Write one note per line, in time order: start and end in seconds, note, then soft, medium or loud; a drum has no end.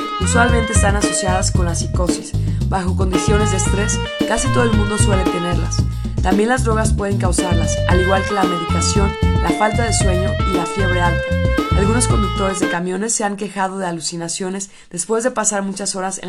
0.00 0.24 G#4 medium
0.08 closed hi-hat medium
0.21 0.45 F2 loud
0.21 0.75 C5 medium
0.21 closed hi-hat medium
0.21 tambourine medium
0.35 closed hi-hat medium
0.35 tambourine soft
0.35 low conga medium
0.48 0.60 D#2 medium
0.48 kick medium
0.48 closed hi-hat medium
0.48 tambourine medium
0.48 high conga medium
0.63 closed hi-hat soft
0.75 0.87 F2 loud
0.75 0.83 D#5 loud
0.75 kick medium
0.75 closed hi-hat medium
0.75 tambourine medium
0.88 kick medium
0.88 closed hi-hat medium
0.88 tambourine soft
1.01 1.39 D#5 medium
1.01 snare loud
1.01 closed hi-hat medium
1.01 tambourine medium
1.01 muted conga soft
1.15 closed hi-hat soft
1.27 1.39 F1 medium
1.27 open hi-hat medium
1.27 tambourine soft
1.27 muted conga soft
1.27 high conga medium
1.27 low conga medium
1.41 1.53 G#1 medium
1.41 closed hi-hat medium
1.41 tambourine soft
1.55 1.90 F1 medium
1.55 kick medium
1.55 closed hi-hat medium
1.55 tambourine medium
1.55 muted conga soft
1.55 low conga medium
1.68 closed hi-hat soft
1.68 tambourine medium
1.81 closed hi-hat medium
1.81 muted conga soft
1.81 high conga medium
1.94 kick medium
1.94 closed hi-hat medium
2.07 snare loud
2.07 closed hi-hat loud
2.07 tambourine medium
2.07 muted conga soft
2.07 high conga medium
2.22 closed hi-hat medium
2.33 2.57 G#1 loud
2.33 closed hi-hat medium
2.33 tambourine medium
2.33 muted conga soft
2.47 closed hi-hat medium
2.47 tambourine soft
2.47 low conga medium
2.60 2.72 C2 medium
2.60 closed hi-hat loud
2.60 tambourine medium
2.60 muted conga soft
2.60 high conga medium
2.75 closed hi-hat soft
2.87 2.99 F2 medium
2.87 closed hi-hat medium
2.87 tambourine medium
3.01 kick medium
3.01 closed hi-hat medium
3.13 3.65 G#4 medium
3.13 snare loud
3.13 closed hi-hat medium
3.13 tambourine loud
3.13 muted conga soft
3.27 3.39 D#2 medium
3.27 kick medium
3.27 closed hi-hat soft
3.40 3.53 G#1 loud
3.40 open hi-hat medium
3.40 tambourine soft
3.40 muted conga soft
3.40 high conga medium
3.40 low conga medium
3.53 3.65 A1 loud
3.53 closed hi-hat medium
3.65 4.02 A#1 loud
3.65 4.03 A#4 medium
3.65 kick medium
3.65 closed hi-hat medium
3.65 tambourine medium
3.65 muted conga soft
3.65 low conga medium
3.80 closed hi-hat soft
3.80 tambourine medium
3.93 closed hi-hat medium
3.93 muted conga soft
3.93 high conga medium
4.05 4.43 D5 loud
4.05 closed hi-hat medium
4.19 snare loud
4.19 closed hi-hat loud
4.19 tambourine medium
4.19 high conga medium
4.34 closed hi-hat medium
4.45 4.70 A#2 loud
4.45 4.73 C5 medium
4.45 closed hi-hat medium
4.45 tambourine soft
4.45 muted conga soft
4.59 closed hi-hat medium
4.59 low conga loud
4.73 4.85 G#2 medium
4.73 5.13 A#4 medium
4.73 kick loud
4.73 closed hi-hat loud
4.73 tambourine medium
4.73 high conga medium
4.86 closed hi-hat soft
4.99 5.11 A#2 loud
4.99 kick loud
4.99 closed hi-hat medium
4.99 tambourine medium
4.99 muted conga soft
5.13 5.50 G#4 medium
5.13 kick medium
5.13 closed hi-hat medium
5.13 tambourine soft
5.26 snare loud
5.26 closed hi-hat medium
5.26 tambourine medium
5.26 muted conga soft
5.39 closed hi-hat soft
5.52 5.65 A#1 medium
5.52 open hi-hat medium
5.52 tambourine soft
5.52 high conga medium
5.52 low conga medium
5.65 5.79 G#1 medium
5.65 closed hi-hat medium
5.65 tambourine soft
5.78 6.14 A#1 medium
5.78 kick medium
5.78 closed hi-hat medium
5.78 tambourine medium
5.78 low conga medium
5.91 closed hi-hat soft
5.91 tambourine medium
6.04 closed hi-hat medium
6.04 muted conga soft
6.04 high conga medium
6.17 kick medium
6.17 closed hi-hat medium
6.30 snare loud
6.30 closed hi-hat medium
6.30 tambourine loud
6.30 muted conga soft
6.30 high conga medium
6.44 closed hi-hat medium
6.57 6.81 C2 medium
6.57 closed hi-hat medium
6.57 tambourine medium
6.57 muted conga soft
6.71 snare soft
6.71 closed hi-hat medium
6.71 tambourine soft
6.71 low conga medium
6.84 6.96 D2 medium
6.84 kick medium
6.84 closed hi-hat loud
6.84 tambourine soft
6.84 high conga medium
6.98 snare soft
6.98 closed hi-hat soft
7.10 7.23 A#2 medium
7.10 closed hi-hat medium
7.10 tambourine medium
7.10 muted conga soft
7.25 kick loud
7.25 closed hi-hat medium
7.25 high conga medium
7.37 7.87 D5 loud
7.37 snare loud
7.37 closed hi-hat medium
7.37 tambourine medium
7.37 muted conga soft
7.50 7.63 G#2 medium
7.50 kick medium
7.50 closed hi-hat soft
7.63 7.76 F1 medium
7.63 open hi-hat medium
7.63 tambourine soft
7.63 high conga medium
7.63 low conga medium
7.77 7.90 G1 medium
7.77 closed hi-hat medium
7.77 tambourine soft
7.90 8.25 F1 medium
7.90 8.31 C5 medium
7.90 kick loud
7.90 closed hi-hat medium
7.90 tambourine medium
7.90 muted conga soft
7.90 low conga medium
8.03 closed hi-hat soft
8.03 tambourine medium
8.16 closed hi-hat medium
8.16 muted conga soft
8.16 high conga medium
8.29 8.67 G#4 medium
8.29 closed hi-hat medium
8.29 tambourine soft
8.41 snare loud
8.41 closed hi-hat loud
8.41 tambourine medium
8.41 high conga medium
8.57 closed hi-hat soft
8.68 8.93 F2 medium
8.68 9.45 A4 medium
8.68 closed hi-hat medium
8.68 tambourine medium
8.81 closed hi-hat medium
8.81 low conga loud
8.95 9.07 D#2 medium
8.95 kick medium
8.95 closed hi-hat loud
8.95 tambourine soft
8.95 high conga medium
9.09 closed hi-hat soft
9.21 9.34 F2 medium
9.21 kick medium
9.21 closed hi-hat medium
9.21 tambourine medium
9.35 kick medium
9.35 closed hi-hat medium
9.47 10.02 F5 loud
9.47 snare loud
9.47 closed hi-hat medium
9.47 tambourine medium
9.47 muted conga soft
9.62 closed hi-hat soft
9.73 9.86 F1 loud
9.73 open hi-hat medium
9.73 tambourine medium
9.73 high conga medium
9.73 low conga medium
9.87 9.99 G#1 medium
9.87 closed hi-hat medium
10.00 10.35 F1 loud
10.00 10.41 D#5 loud
10.00 kick loud
10.00 closed hi-hat medium
10.00 tambourine medium
10.00 muted conga soft
10.00 low conga medium
10.14 closed hi-hat soft
10.14 tambourine medium
10.26 closed hi-hat medium
10.26 muted conga soft
10.26 high conga medium
10.39 10.80 A4 medium
10.39 kick medium
10.39 closed hi-hat medium
10.53 snare loud
10.53 closed hi-hat medium
10.53 tambourine medium
10.53 high conga medium
10.67 closed hi-hat soft
10.78 11.02 G#1 loud
10.78 11.60 C5 medium
10.78 closed hi-hat medium
10.78 tambourine soft
10.78 muted conga soft
10.91 closed hi-hat soft
10.91 tambourine soft
10.91 low conga loud
11.05 11.17 C2 medium
11.05 closed hi-hat medium
11.05 tambourine medium
11.05 high conga medium
11.19 closed hi-hat soft
11.31 11.43 F2 medium
11.31 closed hi-hat medium
11.31 tambourine medium
11.45 kick loud
11.45 closed hi-hat medium
11.57 12.10 A4 medium
11.57 snare loud
11.57 closed hi-hat medium
11.57 tambourine loud
11.70 11.83 D#2 medium
11.70 kick medium
11.70 closed hi-hat soft
11.83 11.97 G#1 loud
11.83 open hi-hat medium
11.83 tambourine soft
11.83 muted conga soft
11.83 high conga medium
11.83 low conga medium
11.97 12.10 A1 medium
11.97 closed hi-hat medium
11.97 tambourine soft
12.10 12.45 A#1 medium
12.10 12.47 G#4 medium
12.10 kick loud
12.10 closed hi-hat medium
12.10 tambourine soft
12.10 muted conga soft
12.10 low conga medium
12.23 closed hi-hat soft
12.23 tambourine medium
12.36 closed hi-hat medium
12.36 high conga medium
12.49 12.55 G#4 medium
12.49 closed hi-hat medium
12.49 tambourine soft
12.62 12.74 C5 medium
12.62 snare loud
12.62 closed hi-hat medium
12.62 tambourine medium
12.62 high conga medium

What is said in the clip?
Usualmente están asociadas con la psicosis. Bajo condiciones de estrés, casi todo el mundo suele tenerlas. También las drogas pueden causarlas, al igual que la medicación, la falta de sueño y la fiebre alta. Algunos conductores de camiones se han quejado de alucinaciones después de pasar muchas horas en